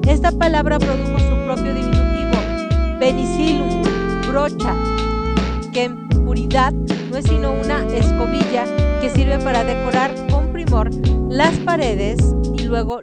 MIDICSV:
0, 0, Header, 1, 5, 480
1, 0, Start_track
1, 0, Key_signature, 3, "major"
1, 0, Tempo, 759494
1, 23, Time_signature, 4, 2, 24, 8
1, 8153, End_track
2, 0, Start_track
2, 0, Title_t, "Tenor saxophone"
2, 0, Program_c, 0, 66
2, 510, Note_on_c, 0, 61, 88
2, 983, Note_off_c, 0, 61, 0
2, 987, Note_on_c, 0, 64, 94
2, 1929, Note_off_c, 0, 64, 0
2, 1929, Note_on_c, 0, 64, 76
2, 1949, Note_on_c, 0, 65, 102
2, 1958, Note_off_c, 0, 64, 0
2, 2427, Note_on_c, 0, 67, 103
2, 2436, Note_off_c, 0, 65, 0
2, 2756, Note_off_c, 0, 67, 0
2, 2910, Note_on_c, 0, 69, 108
2, 3602, Note_off_c, 0, 69, 0
2, 4602, Note_on_c, 0, 57, 93
2, 5086, Note_on_c, 0, 64, 99
2, 5096, Note_off_c, 0, 57, 0
2, 5329, Note_on_c, 0, 62, 98
2, 5338, Note_off_c, 0, 64, 0
2, 5776, Note_on_c, 0, 59, 64
2, 5785, Note_off_c, 0, 62, 0
2, 5811, Note_on_c, 0, 60, 100
2, 5820, Note_off_c, 0, 59, 0
2, 6757, Note_off_c, 0, 60, 0
2, 8153, End_track
3, 0, Start_track
3, 0, Title_t, "Tine electric piano"
3, 0, Program_c, 1, 4
3, 0, Control_c, 1, 64, 127
3, 4, Note_on_c, 1, 52, 78
3, 15, Note_on_c, 1, 57, 75
3, 26, Note_on_c, 1, 59, 73
3, 31, Control_c, 1, 64, 0
3, 36, Note_on_c, 1, 61, 73
3, 46, Note_on_c, 1, 68, 86
3, 133, Control_c, 1, 64, 127
3, 217, Note_off_c, 1, 52, 0
3, 222, Note_off_c, 1, 57, 0
3, 227, Note_off_c, 1, 59, 0
3, 232, Note_off_c, 1, 61, 0
3, 237, Note_off_c, 1, 68, 0
3, 244, Note_on_c, 1, 52, 66
3, 254, Note_on_c, 1, 57, 62
3, 265, Note_on_c, 1, 59, 57
3, 275, Note_on_c, 1, 61, 58
3, 286, Note_on_c, 1, 64, 81
3, 375, Note_off_c, 1, 52, 0
3, 380, Note_off_c, 1, 57, 0
3, 386, Note_off_c, 1, 59, 0
3, 391, Note_off_c, 1, 61, 0
3, 397, Note_off_c, 1, 64, 0
3, 403, Note_on_c, 1, 52, 77
3, 414, Note_on_c, 1, 57, 69
3, 421, Note_on_c, 1, 59, 68
3, 432, Note_on_c, 1, 61, 68
3, 443, Note_on_c, 1, 71, 78
3, 964, Note_off_c, 1, 57, 0
3, 964, Note_on_c, 1, 55, 78
3, 972, Note_on_c, 1, 57, 75
3, 975, Note_off_c, 1, 52, 0
3, 977, Note_off_c, 1, 59, 0
3, 985, Note_on_c, 1, 59, 74
3, 990, Note_off_c, 1, 61, 0
3, 991, Control_c, 1, 64, 0
3, 995, Note_off_c, 1, 71, 0
3, 995, Note_on_c, 1, 62, 71
3, 1006, Note_on_c, 1, 66, 81
3, 1105, Control_c, 1, 64, 127
3, 1756, Note_off_c, 1, 55, 0
3, 1760, Note_off_c, 1, 57, 0
3, 1767, Note_off_c, 1, 59, 0
3, 1772, Note_off_c, 1, 62, 0
3, 1777, Note_off_c, 1, 66, 0
3, 1928, Note_on_c, 1, 53, 79
3, 1939, Note_on_c, 1, 57, 73
3, 1949, Note_on_c, 1, 60, 74
3, 1953, Control_c, 1, 64, 0
3, 1958, Note_on_c, 1, 64, 67
3, 1971, Note_on_c, 1, 67, 80
3, 2053, Control_c, 1, 64, 127
3, 2138, Note_off_c, 1, 53, 0
3, 2144, Note_off_c, 1, 57, 0
3, 2149, Note_off_c, 1, 60, 0
3, 2154, Note_off_c, 1, 64, 0
3, 2160, Note_off_c, 1, 67, 0
3, 2169, Note_on_c, 1, 53, 71
3, 2180, Note_on_c, 1, 57, 64
3, 2189, Note_on_c, 1, 60, 61
3, 2202, Note_on_c, 1, 64, 60
3, 2212, Note_on_c, 1, 67, 77
3, 2298, Note_off_c, 1, 53, 0
3, 2303, Note_off_c, 1, 57, 0
3, 2308, Note_off_c, 1, 60, 0
3, 2314, Note_off_c, 1, 64, 0
3, 2319, Note_off_c, 1, 67, 0
3, 2328, Note_on_c, 1, 53, 75
3, 2339, Note_on_c, 1, 57, 64
3, 2349, Note_on_c, 1, 60, 71
3, 2360, Note_on_c, 1, 64, 64
3, 2370, Note_on_c, 1, 68, 64
3, 2384, Note_off_c, 1, 68, 0
3, 2408, Note_on_c, 1, 69, 84
3, 2895, Note_on_c, 1, 52, 76
3, 2896, Note_off_c, 1, 57, 0
3, 2898, Note_off_c, 1, 53, 0
3, 2904, Note_on_c, 1, 57, 69
3, 2908, Note_off_c, 1, 60, 0
3, 2912, Control_c, 1, 64, 0
3, 2914, Note_off_c, 1, 64, 0
3, 2915, Note_on_c, 1, 59, 74
3, 2924, Note_on_c, 1, 61, 72
3, 2936, Note_on_c, 1, 80, 79
3, 2938, Note_off_c, 1, 69, 0
3, 3017, Control_c, 1, 64, 127
3, 3682, Note_off_c, 1, 52, 0
3, 3686, Note_off_c, 1, 57, 0
3, 3692, Note_off_c, 1, 59, 0
3, 3696, Note_off_c, 1, 61, 0
3, 3702, Note_off_c, 1, 80, 0
3, 3853, Note_on_c, 1, 52, 96
3, 3861, Note_on_c, 1, 57, 77
3, 3871, Control_c, 1, 64, 0
3, 3873, Note_on_c, 1, 59, 82
3, 3881, Note_on_c, 1, 61, 83
3, 3890, Note_on_c, 1, 68, 98
3, 3990, Control_c, 1, 64, 127
3, 4612, Note_off_c, 1, 52, 0
3, 4617, Note_off_c, 1, 57, 0
3, 4622, Note_off_c, 1, 59, 0
3, 4626, Note_off_c, 1, 61, 0
3, 4631, Note_off_c, 1, 68, 0
3, 4808, Note_on_c, 1, 55, 72
3, 4818, Note_on_c, 1, 57, 65
3, 4829, Note_on_c, 1, 59, 73
3, 4831, Control_c, 1, 64, 0
3, 4836, Note_on_c, 1, 62, 75
3, 4847, Note_on_c, 1, 66, 83
3, 4933, Control_c, 1, 64, 127
3, 5022, Note_off_c, 1, 55, 0
3, 5028, Note_off_c, 1, 57, 0
3, 5033, Note_off_c, 1, 59, 0
3, 5036, Note_off_c, 1, 62, 0
3, 5042, Note_off_c, 1, 66, 0
3, 5050, Note_on_c, 1, 55, 68
3, 5061, Note_on_c, 1, 57, 65
3, 5070, Note_on_c, 1, 59, 61
3, 5078, Note_on_c, 1, 62, 66
3, 5089, Note_on_c, 1, 66, 76
3, 5641, Note_off_c, 1, 55, 0
3, 5646, Note_off_c, 1, 57, 0
3, 5651, Note_off_c, 1, 59, 0
3, 5655, Note_off_c, 1, 62, 0
3, 5660, Note_off_c, 1, 66, 0
3, 5770, Note_on_c, 1, 53, 77
3, 5779, Note_on_c, 1, 57, 69
3, 5787, Note_on_c, 1, 60, 67
3, 5792, Control_c, 1, 64, 0
3, 5799, Note_on_c, 1, 64, 70
3, 5809, Note_on_c, 1, 67, 84
3, 5912, Control_c, 1, 64, 127
3, 6531, Note_off_c, 1, 53, 0
3, 6536, Note_off_c, 1, 57, 0
3, 6540, Note_off_c, 1, 60, 0
3, 6546, Note_off_c, 1, 64, 0
3, 6550, Note_off_c, 1, 67, 0
3, 6730, Note_on_c, 1, 50, 85
3, 6741, Note_on_c, 1, 56, 83
3, 6751, Note_on_c, 1, 59, 87
3, 6753, Control_c, 1, 64, 0
3, 6762, Note_on_c, 1, 61, 81
3, 6770, Note_on_c, 1, 66, 97
3, 6882, Control_c, 1, 64, 127
3, 6944, Note_off_c, 1, 50, 0
3, 6949, Note_off_c, 1, 56, 0
3, 6954, Note_off_c, 1, 59, 0
3, 6959, Note_off_c, 1, 61, 0
3, 6964, Note_off_c, 1, 66, 0
3, 6967, Note_on_c, 1, 50, 88
3, 6980, Note_on_c, 1, 56, 80
3, 6989, Note_on_c, 1, 59, 74
3, 6997, Note_on_c, 1, 61, 80
3, 7009, Note_on_c, 1, 66, 97
3, 7222, Note_off_c, 1, 56, 0
3, 7225, Note_on_c, 1, 62, 61
3, 7226, Note_off_c, 1, 59, 0
3, 7229, Note_on_c, 1, 54, 50
3, 7231, Note_off_c, 1, 61, 0
3, 7236, Note_off_c, 1, 66, 0
3, 7373, Note_off_c, 1, 62, 0
3, 7375, Note_off_c, 1, 54, 0
3, 7381, Note_on_c, 1, 66, 72
3, 7460, Note_off_c, 1, 66, 0
3, 7466, Note_on_c, 1, 68, 69
3, 7469, Note_on_c, 1, 59, 61
3, 7559, Note_off_c, 1, 50, 0
3, 7613, Note_off_c, 1, 68, 0
3, 7615, Note_off_c, 1, 59, 0
3, 7626, Note_on_c, 1, 71, 53
3, 7630, Note_on_c, 1, 62, 46
3, 7687, Note_on_c, 1, 52, 91
3, 7695, Note_on_c, 1, 57, 77
3, 7706, Note_on_c, 1, 59, 87
3, 7710, Control_c, 1, 64, 0
3, 7718, Note_on_c, 1, 61, 84
3, 7727, Note_on_c, 1, 68, 101
3, 7813, Control_c, 1, 64, 127
3, 7851, Note_off_c, 1, 71, 0
3, 7853, Note_off_c, 1, 62, 0
3, 8153, Note_off_c, 1, 52, 0
3, 8153, Note_off_c, 1, 57, 0
3, 8153, Note_off_c, 1, 59, 0
3, 8153, Note_off_c, 1, 61, 0
3, 8153, Note_off_c, 1, 68, 0
3, 8153, End_track
4, 0, Start_track
4, 0, Title_t, "Sub bass"
4, 0, Program_c, 2, 38
4, 28, Note_on_c, 2, 33, 101
4, 877, Note_off_c, 2, 33, 0
4, 994, Note_on_c, 2, 31, 102
4, 1360, Note_off_c, 2, 31, 0
4, 1386, Note_on_c, 2, 33, 102
4, 1607, Note_off_c, 2, 33, 0
4, 1951, Note_on_c, 2, 29, 92
4, 2798, Note_off_c, 2, 29, 0
4, 2916, Note_on_c, 2, 33, 104
4, 3281, Note_off_c, 2, 33, 0
4, 3310, Note_on_c, 2, 35, 93
4, 3529, Note_off_c, 2, 35, 0
4, 3871, Note_on_c, 2, 33, 105
4, 4322, Note_off_c, 2, 33, 0
4, 4509, Note_on_c, 2, 32, 44
4, 4540, Note_off_c, 2, 32, 0
4, 4585, Note_on_c, 2, 32, 90
4, 4808, Note_off_c, 2, 32, 0
4, 4836, Note_on_c, 2, 31, 106
4, 5054, Note_off_c, 2, 31, 0
4, 5062, Note_on_c, 2, 30, 104
4, 5287, Note_off_c, 2, 30, 0
4, 5555, Note_on_c, 2, 26, 91
4, 5774, Note_off_c, 2, 26, 0
4, 5788, Note_on_c, 2, 29, 113
4, 6241, Note_off_c, 2, 29, 0
4, 6429, Note_on_c, 2, 28, 42
4, 6460, Note_off_c, 2, 28, 0
4, 6504, Note_on_c, 2, 28, 91
4, 6728, Note_off_c, 2, 28, 0
4, 6751, Note_on_c, 2, 28, 92
4, 6982, Note_on_c, 2, 26, 86
4, 6991, Note_off_c, 2, 28, 0
4, 7207, Note_off_c, 2, 26, 0
4, 7475, Note_on_c, 2, 32, 92
4, 7694, Note_off_c, 2, 32, 0
4, 7710, Note_on_c, 2, 33, 97
4, 8153, Note_off_c, 2, 33, 0
4, 8153, End_track
5, 0, Start_track
5, 0, Title_t, "Drums"
5, 24, Note_on_c, 9, 36, 104
5, 28, Note_on_c, 9, 82, 52
5, 87, Note_off_c, 9, 36, 0
5, 91, Note_off_c, 9, 82, 0
5, 177, Note_on_c, 9, 82, 55
5, 240, Note_off_c, 9, 82, 0
5, 270, Note_on_c, 9, 42, 63
5, 270, Note_on_c, 9, 82, 49
5, 333, Note_off_c, 9, 42, 0
5, 333, Note_off_c, 9, 82, 0
5, 504, Note_on_c, 9, 82, 64
5, 520, Note_on_c, 9, 38, 101
5, 567, Note_off_c, 9, 82, 0
5, 583, Note_off_c, 9, 38, 0
5, 663, Note_on_c, 9, 82, 42
5, 726, Note_off_c, 9, 82, 0
5, 742, Note_on_c, 9, 36, 94
5, 752, Note_on_c, 9, 42, 67
5, 752, Note_on_c, 9, 82, 45
5, 805, Note_off_c, 9, 36, 0
5, 815, Note_off_c, 9, 42, 0
5, 815, Note_off_c, 9, 82, 0
5, 986, Note_on_c, 9, 82, 68
5, 1050, Note_off_c, 9, 82, 0
5, 1146, Note_on_c, 9, 82, 35
5, 1209, Note_off_c, 9, 82, 0
5, 1218, Note_on_c, 9, 36, 91
5, 1228, Note_on_c, 9, 42, 69
5, 1228, Note_on_c, 9, 82, 53
5, 1282, Note_off_c, 9, 36, 0
5, 1291, Note_off_c, 9, 42, 0
5, 1291, Note_off_c, 9, 82, 0
5, 1473, Note_on_c, 9, 82, 56
5, 1474, Note_on_c, 9, 38, 110
5, 1536, Note_off_c, 9, 82, 0
5, 1537, Note_off_c, 9, 38, 0
5, 1628, Note_on_c, 9, 82, 49
5, 1691, Note_off_c, 9, 82, 0
5, 1710, Note_on_c, 9, 36, 86
5, 1713, Note_on_c, 9, 42, 63
5, 1713, Note_on_c, 9, 82, 49
5, 1774, Note_off_c, 9, 36, 0
5, 1776, Note_off_c, 9, 42, 0
5, 1776, Note_off_c, 9, 82, 0
5, 1950, Note_on_c, 9, 82, 52
5, 2013, Note_off_c, 9, 82, 0
5, 2101, Note_on_c, 9, 82, 55
5, 2164, Note_off_c, 9, 82, 0
5, 2194, Note_on_c, 9, 42, 73
5, 2194, Note_on_c, 9, 82, 51
5, 2257, Note_off_c, 9, 42, 0
5, 2257, Note_off_c, 9, 82, 0
5, 2340, Note_on_c, 9, 82, 52
5, 2403, Note_off_c, 9, 82, 0
5, 2423, Note_on_c, 9, 82, 66
5, 2439, Note_on_c, 9, 38, 113
5, 2486, Note_off_c, 9, 82, 0
5, 2502, Note_off_c, 9, 38, 0
5, 2583, Note_on_c, 9, 82, 36
5, 2646, Note_off_c, 9, 82, 0
5, 2674, Note_on_c, 9, 42, 67
5, 2674, Note_on_c, 9, 82, 44
5, 2737, Note_off_c, 9, 42, 0
5, 2737, Note_off_c, 9, 82, 0
5, 2831, Note_on_c, 9, 82, 49
5, 2894, Note_off_c, 9, 82, 0
5, 2908, Note_on_c, 9, 82, 72
5, 2971, Note_off_c, 9, 82, 0
5, 3065, Note_on_c, 9, 82, 34
5, 3128, Note_off_c, 9, 82, 0
5, 3149, Note_on_c, 9, 42, 74
5, 3149, Note_on_c, 9, 82, 51
5, 3212, Note_off_c, 9, 42, 0
5, 3212, Note_off_c, 9, 82, 0
5, 3393, Note_on_c, 9, 82, 59
5, 3394, Note_on_c, 9, 38, 103
5, 3456, Note_off_c, 9, 82, 0
5, 3457, Note_off_c, 9, 38, 0
5, 3552, Note_on_c, 9, 82, 50
5, 3615, Note_off_c, 9, 82, 0
5, 3632, Note_on_c, 9, 42, 59
5, 3632, Note_on_c, 9, 82, 43
5, 3696, Note_off_c, 9, 42, 0
5, 3696, Note_off_c, 9, 82, 0
5, 3865, Note_on_c, 9, 36, 101
5, 3870, Note_on_c, 9, 82, 53
5, 3928, Note_off_c, 9, 36, 0
5, 3933, Note_off_c, 9, 82, 0
5, 4019, Note_on_c, 9, 82, 48
5, 4082, Note_off_c, 9, 82, 0
5, 4113, Note_on_c, 9, 42, 68
5, 4113, Note_on_c, 9, 82, 49
5, 4176, Note_off_c, 9, 42, 0
5, 4176, Note_off_c, 9, 82, 0
5, 4346, Note_on_c, 9, 82, 62
5, 4362, Note_on_c, 9, 38, 104
5, 4410, Note_off_c, 9, 82, 0
5, 4426, Note_off_c, 9, 38, 0
5, 4501, Note_on_c, 9, 82, 41
5, 4565, Note_off_c, 9, 82, 0
5, 4582, Note_on_c, 9, 36, 85
5, 4589, Note_on_c, 9, 42, 62
5, 4589, Note_on_c, 9, 82, 49
5, 4645, Note_off_c, 9, 36, 0
5, 4652, Note_off_c, 9, 42, 0
5, 4652, Note_off_c, 9, 82, 0
5, 4823, Note_on_c, 9, 82, 73
5, 4886, Note_off_c, 9, 82, 0
5, 4983, Note_on_c, 9, 82, 31
5, 5046, Note_off_c, 9, 82, 0
5, 5058, Note_on_c, 9, 36, 81
5, 5068, Note_on_c, 9, 42, 70
5, 5068, Note_on_c, 9, 82, 45
5, 5121, Note_off_c, 9, 36, 0
5, 5132, Note_off_c, 9, 42, 0
5, 5132, Note_off_c, 9, 82, 0
5, 5312, Note_on_c, 9, 82, 58
5, 5313, Note_on_c, 9, 38, 94
5, 5375, Note_off_c, 9, 82, 0
5, 5376, Note_off_c, 9, 38, 0
5, 5470, Note_on_c, 9, 82, 45
5, 5533, Note_off_c, 9, 82, 0
5, 5551, Note_on_c, 9, 36, 80
5, 5551, Note_on_c, 9, 42, 58
5, 5551, Note_on_c, 9, 82, 42
5, 5614, Note_off_c, 9, 36, 0
5, 5615, Note_off_c, 9, 42, 0
5, 5615, Note_off_c, 9, 82, 0
5, 5785, Note_on_c, 9, 36, 106
5, 5789, Note_on_c, 9, 82, 50
5, 5848, Note_off_c, 9, 36, 0
5, 5853, Note_off_c, 9, 82, 0
5, 5940, Note_on_c, 9, 82, 51
5, 6003, Note_off_c, 9, 82, 0
5, 6032, Note_on_c, 9, 42, 60
5, 6032, Note_on_c, 9, 82, 49
5, 6095, Note_off_c, 9, 42, 0
5, 6095, Note_off_c, 9, 82, 0
5, 6264, Note_on_c, 9, 82, 61
5, 6280, Note_on_c, 9, 38, 102
5, 6328, Note_off_c, 9, 82, 0
5, 6344, Note_off_c, 9, 38, 0
5, 6421, Note_on_c, 9, 82, 42
5, 6485, Note_off_c, 9, 82, 0
5, 6502, Note_on_c, 9, 36, 86
5, 6510, Note_on_c, 9, 42, 59
5, 6510, Note_on_c, 9, 82, 45
5, 6565, Note_off_c, 9, 36, 0
5, 6573, Note_off_c, 9, 42, 0
5, 6573, Note_off_c, 9, 82, 0
5, 6745, Note_on_c, 9, 82, 72
5, 6746, Note_on_c, 9, 36, 80
5, 6808, Note_off_c, 9, 82, 0
5, 6809, Note_off_c, 9, 36, 0
5, 6899, Note_on_c, 9, 82, 34
5, 6962, Note_off_c, 9, 82, 0
5, 6978, Note_on_c, 9, 36, 81
5, 6987, Note_on_c, 9, 42, 61
5, 6987, Note_on_c, 9, 82, 50
5, 7041, Note_off_c, 9, 36, 0
5, 7050, Note_off_c, 9, 42, 0
5, 7050, Note_off_c, 9, 82, 0
5, 7230, Note_on_c, 9, 82, 54
5, 7231, Note_on_c, 9, 38, 95
5, 7294, Note_off_c, 9, 82, 0
5, 7295, Note_off_c, 9, 38, 0
5, 7386, Note_on_c, 9, 82, 53
5, 7449, Note_off_c, 9, 82, 0
5, 7471, Note_on_c, 9, 42, 62
5, 7471, Note_on_c, 9, 82, 41
5, 7534, Note_off_c, 9, 42, 0
5, 7534, Note_off_c, 9, 82, 0
5, 7704, Note_on_c, 9, 36, 107
5, 7708, Note_on_c, 9, 82, 51
5, 7767, Note_off_c, 9, 36, 0
5, 7771, Note_off_c, 9, 82, 0
5, 7860, Note_on_c, 9, 82, 52
5, 7923, Note_off_c, 9, 82, 0
5, 7951, Note_on_c, 9, 42, 63
5, 7951, Note_on_c, 9, 82, 45
5, 8014, Note_off_c, 9, 42, 0
5, 8014, Note_off_c, 9, 82, 0
5, 8153, End_track
0, 0, End_of_file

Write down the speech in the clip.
esta palabra produjo su propio diminutivo, penicillum, brocha, que en puridad no es sino una escobilla que sirve para decorar con primor las paredes y luego